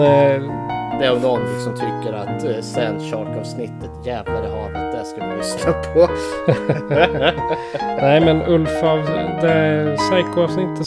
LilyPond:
\new Staff \with { instrumentName = "Grand piano" } { \time 3/4 \key ees \minor \tempo 4 = 136 << { bes''4. ges''8 f''4 | ces''4 aes''4 f''4 | f''4 ees''4. r8 | bes'4 ges''4 f''16 des''16 ees''16 ces''16 |
des''4 ces''8 des''8 ces''4 | bes'4 bes''4 aes''16 f''16 ges''8 | f''4 ees''16 ges''16 f''16 des''16 ees''16 f''16 ges''16 ees''16 | f''8. ees''16 ces'''2 | } \\ { bes,4 <d' f'>4 <bes d' f'>4 | ces4 <ees' aes'>4 <bes, aes d' bes'>4 | <ees ees' bes'>4 bes,4 ees,4 | ees,4 <ees' bes'>4 <ges ees' bes'>4 |
ees,4 <ees' aes'>4 <aes ees' aes'>4 | d,4 <f' bes'>4 <aes f' bes'>4 | ees,4 <ees' bes'>4 <ges ees' bes'>4 | aes,4 <ees' aes'>4 <ees ees' aes'>4 | } >> }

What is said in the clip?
Eh, det är om någon liksom tycker att eh, Sand Shark-avsnittet Jävlar i havet, det ska vi lyssna på. Nej men Ulf, av, det Psycho-avsnittet